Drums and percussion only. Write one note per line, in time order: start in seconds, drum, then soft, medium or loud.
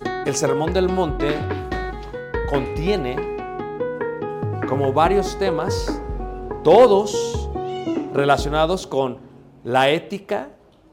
0.67 cross-stick loud
1.30 snare loud
1.51 cross-stick medium
1.51 snare medium
1.72 closed hi-hat medium
2.03 closed hi-hat medium
2.34 cross-stick loud
2.34 closed hi-hat medium
2.55 snare loud
2.55 closed hi-hat medium
2.76 closed hi-hat medium
2.97 closed hi-hat medium
3.07 closed hi-hat soft
3.12 closed hi-hat medium
3.17 cross-stick loud
3.17 closed hi-hat medium
3.23 closed hi-hat medium
3.38 closed hi-hat medium
3.59 closed hi-hat medium
4.01 cross-stick loud
4.22 closed hi-hat medium
4.42 closed hi-hat medium
4.63 snare loud
4.74 closed hi-hat medium
4.84 cross-stick loud
4.84 open hi-hat medium
4.95 closed hi-hat medium
5.05 closed hi-hat medium
5.36 closed hi-hat medium
5.67 cross-stick loud
5.67 closed hi-hat medium
5.88 snare loud
5.88 closed hi-hat medium
6.09 closed hi-hat medium
6.30 closed hi-hat medium
6.40 closed hi-hat soft
6.46 closed hi-hat medium
6.51 cross-stick loud
6.51 closed hi-hat medium
6.56 closed hi-hat medium
6.72 closed hi-hat medium
6.92 closed hi-hat medium
7.34 cross-stick loud
7.55 closed hi-hat medium
7.76 closed hi-hat medium
7.83 closed hi-hat medium
7.90 closed hi-hat soft
7.97 snare loud
8.07 closed hi-hat medium
8.17 cross-stick loud
8.17 snare medium
8.28 closed hi-hat medium
8.38 crash medium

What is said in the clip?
el sermón del monte contiene como varios temas, todos relacionados con la ética,